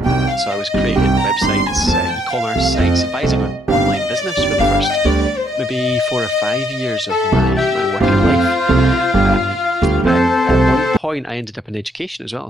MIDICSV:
0, 0, Header, 1, 5, 480
1, 0, Start_track
1, 0, Key_signature, -3, "minor"
1, 0, Tempo, 453858
1, 55, Time_signature, 4, 2, 24, 8
1, 7746, Key_signature, 0, "major"
1, 11602, End_track
2, 0, Start_track
2, 0, Title_t, "Bandoneon"
2, 0, Program_c, 0, 23
2, 7514, Note_on_c, 0, 81, 75
2, 7522, Note_on_c, 0, 76, 65
2, 7961, Note_off_c, 0, 76, 0
2, 8000, Note_on_c, 0, 79, 106
2, 8005, Note_off_c, 0, 81, 0
2, 8008, Note_on_c, 0, 76, 85
2, 8441, Note_off_c, 0, 79, 0
2, 8445, Note_off_c, 0, 76, 0
2, 8480, Note_on_c, 0, 77, 102
2, 8488, Note_on_c, 0, 72, 70
2, 9632, Note_off_c, 0, 72, 0
2, 10585, Note_off_c, 0, 77, 0
2, 10644, Note_on_c, 0, 72, 111
2, 10651, Note_on_c, 0, 69, 91
2, 11602, Note_off_c, 0, 69, 0
2, 11602, Note_off_c, 0, 72, 0
2, 11602, End_track
3, 0, Start_track
3, 0, Title_t, "Violin section"
3, 0, Program_c, 1, 48
3, 56, Note_on_c, 1, 79, 78
3, 280, Note_off_c, 1, 79, 0
3, 302, Note_on_c, 1, 77, 79
3, 538, Note_on_c, 1, 75, 75
3, 540, Note_off_c, 1, 77, 0
3, 1020, Note_off_c, 1, 75, 0
3, 1030, Note_on_c, 1, 79, 84
3, 1266, Note_off_c, 1, 79, 0
3, 1269, Note_on_c, 1, 82, 93
3, 1505, Note_off_c, 1, 82, 0
3, 1513, Note_on_c, 1, 84, 85
3, 1747, Note_off_c, 1, 84, 0
3, 1754, Note_on_c, 1, 80, 82
3, 1988, Note_off_c, 1, 80, 0
3, 1996, Note_on_c, 1, 81, 82
3, 2213, Note_off_c, 1, 81, 0
3, 2228, Note_on_c, 1, 79, 77
3, 2465, Note_off_c, 1, 79, 0
3, 2466, Note_on_c, 1, 77, 88
3, 2944, Note_off_c, 1, 77, 0
3, 2955, Note_on_c, 1, 75, 73
3, 3667, Note_off_c, 1, 75, 0
3, 3927, Note_on_c, 1, 77, 86
3, 4138, Note_off_c, 1, 77, 0
3, 4167, Note_on_c, 1, 75, 84
3, 4394, Note_off_c, 1, 75, 0
3, 4399, Note_on_c, 1, 74, 100
3, 4868, Note_on_c, 1, 77, 94
3, 4869, Note_off_c, 1, 74, 0
3, 5104, Note_off_c, 1, 77, 0
3, 5109, Note_on_c, 1, 79, 86
3, 5216, Note_off_c, 1, 79, 0
3, 5229, Note_on_c, 1, 75, 88
3, 5344, Note_off_c, 1, 75, 0
3, 5348, Note_on_c, 1, 74, 80
3, 5703, Note_on_c, 1, 72, 75
3, 5704, Note_off_c, 1, 74, 0
3, 5821, Note_off_c, 1, 72, 0
3, 5821, Note_on_c, 1, 75, 83
3, 7463, Note_off_c, 1, 75, 0
3, 7503, Note_on_c, 1, 69, 78
3, 7951, Note_off_c, 1, 69, 0
3, 7993, Note_on_c, 1, 67, 89
3, 8437, Note_off_c, 1, 67, 0
3, 8481, Note_on_c, 1, 65, 95
3, 10585, Note_off_c, 1, 65, 0
3, 10633, Note_on_c, 1, 60, 94
3, 11602, Note_off_c, 1, 60, 0
3, 11602, End_track
4, 0, Start_track
4, 0, Title_t, "Grand piano"
4, 0, Program_c, 2, 0
4, 8, Note_on_c, 2, 35, 66
4, 55, Note_on_c, 2, 51, 55
4, 57, Note_on_c, 2, 55, 52
4, 59, Note_on_c, 2, 48, 68
4, 59, Note_on_c, 2, 60, 52
4, 61, Note_on_c, 2, 36, 66
4, 62, Note_off_c, 2, 35, 0
4, 62, Note_on_c, 2, 67, 64
4, 258, Note_off_c, 2, 51, 0
4, 259, Note_off_c, 2, 55, 0
4, 260, Note_off_c, 2, 48, 0
4, 260, Note_off_c, 2, 60, 0
4, 261, Note_off_c, 2, 36, 0
4, 262, Note_off_c, 2, 67, 0
4, 780, Note_on_c, 2, 51, 43
4, 781, Note_on_c, 2, 55, 39
4, 783, Note_on_c, 2, 31, 47
4, 783, Note_on_c, 2, 43, 44
4, 783, Note_on_c, 2, 60, 40
4, 785, Note_on_c, 2, 67, 41
4, 982, Note_off_c, 2, 51, 0
4, 982, Note_off_c, 2, 55, 0
4, 983, Note_off_c, 2, 31, 0
4, 983, Note_off_c, 2, 43, 0
4, 983, Note_off_c, 2, 60, 0
4, 984, Note_off_c, 2, 67, 0
4, 1009, Note_on_c, 2, 55, 63
4, 1011, Note_on_c, 2, 51, 65
4, 1013, Note_on_c, 2, 67, 68
4, 1014, Note_on_c, 2, 48, 70
4, 1016, Note_on_c, 2, 60, 65
4, 1017, Note_on_c, 2, 36, 84
4, 1216, Note_off_c, 2, 55, 0
4, 1218, Note_off_c, 2, 51, 0
4, 1218, Note_off_c, 2, 67, 0
4, 1219, Note_off_c, 2, 48, 0
4, 1220, Note_off_c, 2, 36, 0
4, 1220, Note_off_c, 2, 60, 0
4, 1490, Note_on_c, 2, 51, 62
4, 1494, Note_on_c, 2, 31, 65
4, 1497, Note_on_c, 2, 55, 54
4, 1498, Note_on_c, 2, 43, 70
4, 1499, Note_on_c, 2, 60, 55
4, 1501, Note_on_c, 2, 67, 67
4, 1698, Note_off_c, 2, 51, 0
4, 1699, Note_off_c, 2, 31, 0
4, 1701, Note_off_c, 2, 43, 0
4, 1701, Note_off_c, 2, 55, 0
4, 1702, Note_off_c, 2, 60, 0
4, 1703, Note_off_c, 2, 67, 0
4, 1793, Note_on_c, 2, 38, 47
4, 1857, Note_off_c, 2, 38, 0
4, 1859, Note_on_c, 2, 39, 54
4, 1920, Note_off_c, 2, 39, 0
4, 1920, Note_on_c, 2, 40, 74
4, 1979, Note_on_c, 2, 53, 77
4, 1980, Note_on_c, 2, 57, 60
4, 1981, Note_off_c, 2, 40, 0
4, 1986, Note_on_c, 2, 60, 52
4, 1987, Note_on_c, 2, 41, 76
4, 1988, Note_on_c, 2, 69, 63
4, 2183, Note_off_c, 2, 57, 0
4, 2186, Note_off_c, 2, 41, 0
4, 2186, Note_off_c, 2, 53, 0
4, 2186, Note_off_c, 2, 60, 0
4, 2187, Note_off_c, 2, 69, 0
4, 2697, Note_on_c, 2, 57, 40
4, 2699, Note_on_c, 2, 53, 46
4, 2700, Note_on_c, 2, 36, 45
4, 2700, Note_on_c, 2, 48, 49
4, 2702, Note_on_c, 2, 69, 49
4, 2703, Note_on_c, 2, 60, 37
4, 2901, Note_off_c, 2, 57, 0
4, 2902, Note_off_c, 2, 53, 0
4, 2903, Note_off_c, 2, 36, 0
4, 2903, Note_off_c, 2, 48, 0
4, 2903, Note_off_c, 2, 69, 0
4, 2904, Note_off_c, 2, 60, 0
4, 2940, Note_on_c, 2, 41, 83
4, 2941, Note_on_c, 2, 53, 83
4, 2942, Note_on_c, 2, 57, 62
4, 2944, Note_on_c, 2, 60, 56
4, 2945, Note_on_c, 2, 69, 76
4, 3143, Note_off_c, 2, 41, 0
4, 3143, Note_off_c, 2, 53, 0
4, 3143, Note_off_c, 2, 57, 0
4, 3144, Note_off_c, 2, 60, 0
4, 3145, Note_off_c, 2, 69, 0
4, 3412, Note_on_c, 2, 53, 60
4, 3413, Note_on_c, 2, 48, 69
4, 3413, Note_on_c, 2, 57, 57
4, 3414, Note_on_c, 2, 36, 77
4, 3417, Note_on_c, 2, 60, 52
4, 3417, Note_on_c, 2, 69, 62
4, 3618, Note_off_c, 2, 48, 0
4, 3618, Note_off_c, 2, 53, 0
4, 3618, Note_off_c, 2, 57, 0
4, 3619, Note_off_c, 2, 36, 0
4, 3620, Note_off_c, 2, 60, 0
4, 3620, Note_off_c, 2, 69, 0
4, 3892, Note_on_c, 2, 31, 84
4, 3892, Note_on_c, 2, 51, 61
4, 3892, Note_on_c, 2, 67, 73
4, 3893, Note_on_c, 2, 55, 54
4, 3894, Note_on_c, 2, 43, 81
4, 3897, Note_on_c, 2, 60, 58
4, 4098, Note_off_c, 2, 31, 0
4, 4098, Note_off_c, 2, 51, 0
4, 4098, Note_off_c, 2, 67, 0
4, 4099, Note_off_c, 2, 43, 0
4, 4099, Note_off_c, 2, 55, 0
4, 4101, Note_off_c, 2, 60, 0
4, 4622, Note_on_c, 2, 51, 43
4, 4626, Note_on_c, 2, 55, 35
4, 4628, Note_on_c, 2, 31, 48
4, 4630, Note_on_c, 2, 60, 39
4, 4632, Note_on_c, 2, 43, 48
4, 4632, Note_on_c, 2, 67, 48
4, 4823, Note_off_c, 2, 51, 0
4, 4825, Note_off_c, 2, 55, 0
4, 4826, Note_off_c, 2, 31, 0
4, 4826, Note_off_c, 2, 60, 0
4, 4827, Note_off_c, 2, 43, 0
4, 4827, Note_off_c, 2, 67, 0
4, 4866, Note_on_c, 2, 50, 72
4, 4869, Note_on_c, 2, 31, 78
4, 4869, Note_on_c, 2, 43, 80
4, 4870, Note_on_c, 2, 55, 62
4, 4872, Note_on_c, 2, 59, 56
4, 4873, Note_on_c, 2, 67, 71
4, 5065, Note_off_c, 2, 50, 0
4, 5066, Note_off_c, 2, 31, 0
4, 5066, Note_off_c, 2, 43, 0
4, 5066, Note_off_c, 2, 55, 0
4, 5067, Note_off_c, 2, 59, 0
4, 5068, Note_off_c, 2, 67, 0
4, 5340, Note_on_c, 2, 50, 75
4, 5340, Note_on_c, 2, 55, 55
4, 5341, Note_on_c, 2, 38, 72
4, 5341, Note_on_c, 2, 59, 59
4, 5345, Note_on_c, 2, 67, 69
4, 5542, Note_off_c, 2, 38, 0
4, 5542, Note_off_c, 2, 50, 0
4, 5542, Note_off_c, 2, 55, 0
4, 5542, Note_off_c, 2, 59, 0
4, 5544, Note_off_c, 2, 67, 0
4, 7744, Note_on_c, 2, 52, 72
4, 7745, Note_on_c, 2, 36, 78
4, 7747, Note_on_c, 2, 67, 73
4, 7748, Note_on_c, 2, 48, 77
4, 7748, Note_on_c, 2, 55, 63
4, 7748, Note_on_c, 2, 60, 62
4, 7947, Note_off_c, 2, 36, 0
4, 7947, Note_off_c, 2, 52, 0
4, 7948, Note_off_c, 2, 48, 0
4, 7948, Note_off_c, 2, 67, 0
4, 7949, Note_off_c, 2, 55, 0
4, 7949, Note_off_c, 2, 60, 0
4, 8467, Note_on_c, 2, 52, 72
4, 8469, Note_on_c, 2, 31, 80
4, 8470, Note_on_c, 2, 55, 64
4, 8472, Note_on_c, 2, 67, 78
4, 8474, Note_on_c, 2, 43, 81
4, 8475, Note_on_c, 2, 60, 59
4, 8669, Note_off_c, 2, 52, 0
4, 8670, Note_off_c, 2, 31, 0
4, 8670, Note_off_c, 2, 55, 0
4, 8671, Note_off_c, 2, 67, 0
4, 8672, Note_off_c, 2, 43, 0
4, 8672, Note_off_c, 2, 60, 0
4, 8704, Note_on_c, 2, 53, 80
4, 8706, Note_on_c, 2, 60, 64
4, 8709, Note_on_c, 2, 57, 66
4, 8710, Note_on_c, 2, 41, 85
4, 8713, Note_on_c, 2, 69, 80
4, 8908, Note_off_c, 2, 60, 0
4, 8909, Note_off_c, 2, 53, 0
4, 8910, Note_off_c, 2, 41, 0
4, 8910, Note_off_c, 2, 57, 0
4, 8912, Note_off_c, 2, 69, 0
4, 9187, Note_on_c, 2, 48, 85
4, 9187, Note_on_c, 2, 53, 68
4, 9189, Note_on_c, 2, 36, 88
4, 9189, Note_on_c, 2, 57, 55
4, 9189, Note_on_c, 2, 60, 64
4, 9193, Note_on_c, 2, 69, 75
4, 9388, Note_off_c, 2, 36, 0
4, 9388, Note_off_c, 2, 48, 0
4, 9388, Note_off_c, 2, 53, 0
4, 9388, Note_off_c, 2, 57, 0
4, 9389, Note_off_c, 2, 60, 0
4, 9390, Note_off_c, 2, 69, 0
4, 9661, Note_on_c, 2, 50, 70
4, 9664, Note_on_c, 2, 31, 79
4, 9664, Note_on_c, 2, 55, 63
4, 9665, Note_on_c, 2, 43, 79
4, 9665, Note_on_c, 2, 59, 63
4, 9669, Note_on_c, 2, 67, 77
4, 9863, Note_off_c, 2, 50, 0
4, 9865, Note_off_c, 2, 31, 0
4, 9865, Note_off_c, 2, 55, 0
4, 9866, Note_off_c, 2, 43, 0
4, 9866, Note_off_c, 2, 59, 0
4, 9868, Note_off_c, 2, 67, 0
4, 10382, Note_on_c, 2, 50, 84
4, 10384, Note_on_c, 2, 38, 86
4, 10388, Note_on_c, 2, 55, 70
4, 10390, Note_on_c, 2, 59, 58
4, 10392, Note_on_c, 2, 67, 76
4, 10584, Note_off_c, 2, 38, 0
4, 10585, Note_off_c, 2, 50, 0
4, 10586, Note_off_c, 2, 55, 0
4, 10587, Note_off_c, 2, 59, 0
4, 10588, Note_off_c, 2, 67, 0
4, 10627, Note_on_c, 2, 53, 90
4, 10629, Note_on_c, 2, 41, 92
4, 10629, Note_on_c, 2, 60, 68
4, 10630, Note_on_c, 2, 57, 67
4, 10631, Note_on_c, 2, 69, 82
4, 10826, Note_off_c, 2, 41, 0
4, 10826, Note_off_c, 2, 57, 0
4, 10826, Note_off_c, 2, 60, 0
4, 10827, Note_off_c, 2, 53, 0
4, 10827, Note_off_c, 2, 69, 0
4, 11103, Note_on_c, 2, 53, 64
4, 11104, Note_on_c, 2, 48, 80
4, 11105, Note_on_c, 2, 57, 66
4, 11106, Note_on_c, 2, 36, 84
4, 11108, Note_on_c, 2, 60, 62
4, 11109, Note_on_c, 2, 69, 72
4, 11301, Note_off_c, 2, 53, 0
4, 11302, Note_off_c, 2, 48, 0
4, 11302, Note_off_c, 2, 57, 0
4, 11303, Note_off_c, 2, 36, 0
4, 11304, Note_off_c, 2, 60, 0
4, 11304, Note_off_c, 2, 69, 0
4, 11602, End_track
5, 0, Start_track
5, 0, Title_t, "Upright bass"
5, 0, Program_c, 3, 32
5, 58, Note_on_c, 3, 36, 82
5, 260, Note_off_c, 3, 36, 0
5, 784, Note_on_c, 3, 31, 63
5, 984, Note_off_c, 3, 31, 0
5, 1024, Note_on_c, 3, 36, 82
5, 1224, Note_off_c, 3, 36, 0
5, 1506, Note_on_c, 3, 31, 88
5, 1706, Note_off_c, 3, 31, 0
5, 1808, Note_on_c, 3, 38, 46
5, 1863, Note_off_c, 3, 38, 0
5, 1869, Note_on_c, 3, 39, 52
5, 1925, Note_off_c, 3, 39, 0
5, 1932, Note_on_c, 3, 40, 65
5, 1981, Note_off_c, 3, 40, 0
5, 1988, Note_on_c, 3, 41, 92
5, 2187, Note_off_c, 3, 41, 0
5, 2705, Note_on_c, 3, 36, 59
5, 2905, Note_off_c, 3, 36, 0
5, 2948, Note_on_c, 3, 41, 86
5, 3146, Note_off_c, 3, 41, 0
5, 3420, Note_on_c, 3, 36, 86
5, 3622, Note_off_c, 3, 36, 0
5, 3892, Note_on_c, 3, 31, 88
5, 4098, Note_off_c, 3, 31, 0
5, 4623, Note_on_c, 3, 31, 59
5, 4823, Note_off_c, 3, 31, 0
5, 4854, Note_on_c, 3, 31, 77
5, 5058, Note_off_c, 3, 31, 0
5, 5335, Note_on_c, 3, 38, 87
5, 5539, Note_off_c, 3, 38, 0
5, 7742, Note_on_c, 3, 36, 94
5, 7946, Note_off_c, 3, 36, 0
5, 8465, Note_on_c, 3, 31, 94
5, 8668, Note_off_c, 3, 31, 0
5, 8706, Note_on_c, 3, 41, 91
5, 8908, Note_off_c, 3, 41, 0
5, 9191, Note_on_c, 3, 36, 94
5, 9390, Note_off_c, 3, 36, 0
5, 9665, Note_on_c, 3, 31, 93
5, 9866, Note_off_c, 3, 31, 0
5, 10383, Note_on_c, 3, 38, 105
5, 10583, Note_off_c, 3, 38, 0
5, 10616, Note_on_c, 3, 41, 90
5, 10819, Note_off_c, 3, 41, 0
5, 11092, Note_on_c, 3, 36, 97
5, 11296, Note_off_c, 3, 36, 0
5, 11602, End_track
0, 0, End_of_file